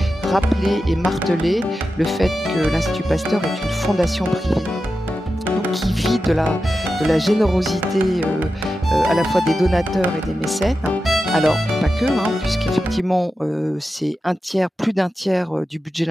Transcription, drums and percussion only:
0.01 davul low
0.24 davul high
0.34 davul high
0.43 davul high
0.65 davul high
0.74 davul high
0.85 davul low
0.96 davul high
1.05 davul high
1.22 davul high
1.31 davul high
1.40 davul high
1.62 davul high
1.73 davul high
1.81 davul high, davul low
1.93 davul high
2.05 davul high
2.14 davul high
2.23 davul low
2.46 davul high
2.56 davul high
2.65 davul high
2.86 davul high
2.95 davul high
3.05 davul low
3.16 davul high
3.25 davul high
3.44 davul high
3.53 davul high
3.63 davul high
3.85 davul high
3.95 davul high
4.03 davul high, davul low
4.14 davul high
4.26 davul high
4.35 davul high
4.44 davul low
4.56 davul high
4.65 davul high
4.76 davul high
4.84 davul high
4.96 davul high
5.08 davul high
5.17 davul high
5.27 davul low
5.38 davul high
5.47 davul high
5.57 davul high
5.65 davul high
5.74 davul high
5.82 davul high
5.94 davul high
6.06 davul high
6.15 davul high
6.24 davul high, davul low
6.36 davul high
6.46 davul high
6.56 davul high
6.64 davul low
6.87 davul high
6.97 davul high
7.05 davul high
7.27 davul high
7.36 davul high
7.45 davul low
7.66 davul high
7.83 davul high
7.93 davul high
8.01 davul high
8.23 davul high
8.32 davul high
8.42 davul high, davul low
8.53 davul high
8.62 davul high
8.73 davul high
8.82 davul low
9.05 davul high
9.14 davul high
9.25 davul high
9.47 davul high
9.65 davul low
9.77 davul high
9.87 davul high
10.04 davul high
10.15 davul high
10.23 davul high
10.44 davul high
10.54 davul high
10.62 davul high, davul low
10.76 davul high
10.86 davul high
10.97 davul high
11.06 davul low
11.28 davul high
11.37 davul high
11.46 davul high
11.69 davul high
11.78 davul high
11.86 davul low
11.97 davul high
12.08 davul high
12.25 davul high
12.36 davul high
12.45 davul high
12.68 davul high
12.78 davul high
12.86 davul high, davul low
12.97 davul high

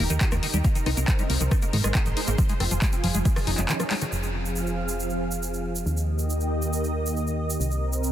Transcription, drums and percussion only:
0.10 closed hi-hat, shaker
0.21 kick, clap, closed hi-hat, shaker
0.32 cross-stick, closed hi-hat, shaker
0.43 open hi-hat
0.54 closed hi-hat, shaker
0.64 kick, closed hi-hat, shaker
0.75 closed hi-hat, shaker
0.86 cross-stick, open hi-hat
0.97 closed hi-hat, shaker
1.08 kick, clap, closed hi-hat, shaker
1.19 closed hi-hat, shaker
1.30 open hi-hat
1.41 closed hi-hat, shaker
1.51 kick, cross-stick, closed hi-hat, shaker
1.62 closed hi-hat, shaker
1.73 open hi-hat
1.84 cross-stick, closed hi-hat, shaker
1.95 kick, clap, closed hi-hat, shaker
2.06 closed hi-hat, shaker
2.17 open hi-hat
2.27 closed hi-hat, shaker
2.38 kick, closed hi-hat, shaker
2.49 closed hi-hat, shaker
2.60 cross-stick, open hi-hat
2.71 closed hi-hat, shaker
2.82 kick, clap, closed hi-hat, shaker
2.92 closed hi-hat, shaker
3.04 open hi-hat
3.14 closed hi-hat, shaker
3.25 kick, closed hi-hat, shaker
3.36 cross-stick, open hi-hat, shaker
3.47 open hi-hat
3.58 clap, closed hi-hat, shaker
3.69 clap, closed hi-hat, shaker
3.80 cross-stick, closed hi-hat, shaker
3.91 clap, open hi-hat
4.01 closed hi-hat, shaker
4.12 shaker
4.23 shaker
4.45 shaker
4.56 shaker
4.67 shaker
4.89 shaker
5.00 shaker
5.10 shaker
5.31 shaker
5.43 shaker
5.54 shaker
5.76 shaker
5.86 shaker
5.97 shaker
6.19 shaker
6.30 shaker
6.40 shaker
6.62 shaker
6.73 shaker
6.84 shaker
7.06 shaker
7.16 shaker
7.27 shaker
7.50 shaker
7.61 shaker
7.71 shaker
7.93 shaker
8.04 shaker

